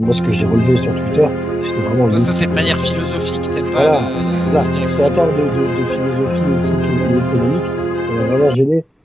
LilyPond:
<<
  \new Staff \with { instrumentName = "Viola section" } { \time 12/8 \key f \minor \tempo 4. = 56 << { c'16 f'16 aes'16 c''16 aes'16 f'16 c'16 f'16 aes'16 c''16 aes'16 f'16 c'16 f'16 aes'16 c''16 aes'16 f'16 c'16 f'16 aes'16 c''16 aes'16 f'16 | c'16 f'16 aes'16 c''16 aes'16 f'16 c'16 f'16 aes'16 c''16 aes'16 f'16 c'16 f'16 aes'16 c''16 aes'16 f'16 c'16 f'16 aes'16 c''16 aes'16 f'16 | } \\ { aes1. | aes1~ aes4. r8 | } >> }
  \new Staff \with { instrumentName = "Grand piano" } { \time 12/8 \key f \minor f,8 c8 c'8 aes'8 f'8 c'8 f,8 c8 c'8 aes'8 f'8 c'8 | f,8 c8 c'8 aes'8 f'8 c'8 f,8 c8 c'8 aes'8 f'8 c'8 | }
>>